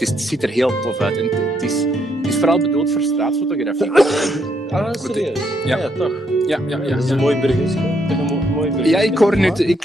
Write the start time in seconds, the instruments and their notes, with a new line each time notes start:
Already playing: steel-string acoustic guitar A4 C5
0.07 steel-string acoustic guitar D3
0.39 steel-string acoustic guitar A4
0.69 steel-string acoustic guitar C5
1.00 steel-string acoustic guitar D3 A4
1.32 steel-string acoustic guitar F4
1.63 steel-string acoustic guitar D4
1.94 steel-string acoustic guitar C4
2.24 steel-string acoustic guitar D4
4.10 steel-string acoustic guitar A4
4.42 steel-string acoustic guitar C5
4.72 steel-string acoustic guitar D3
5.04 steel-string acoustic guitar C5
5.35 steel-string acoustic guitar A4
5.65 steel-string acoustic guitar D3
5.95 steel-string acoustic guitar F#4
6.28 steel-string acoustic guitar F#4
6.58 steel-string acoustic guitar D3
6.89 steel-string acoustic guitar C3
7.19 steel-string acoustic guitar B2 E4
7.48 steel-string acoustic guitar A2 E3 F#4, kick
7.53 steel-string acoustic guitar G3
7.77 steel-string acoustic guitar E4
8.09 steel-string acoustic guitar C#4
8.42 steel-string acoustic guitar A2, kick
8.74 steel-string acoustic guitar A4
9.34 steel-string acoustic guitar A2, kick
9.66 steel-string acoustic guitar G3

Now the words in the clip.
is, het ziet er heel tof uit. En het, het, is, het is vooral bedoeld voor straatfotografie. ah, serieus? Ja, ja toch? Ja, ja, ja, dat is een mooi burgertje. Dat je mo mooi ja, ik hoorde, nu, ik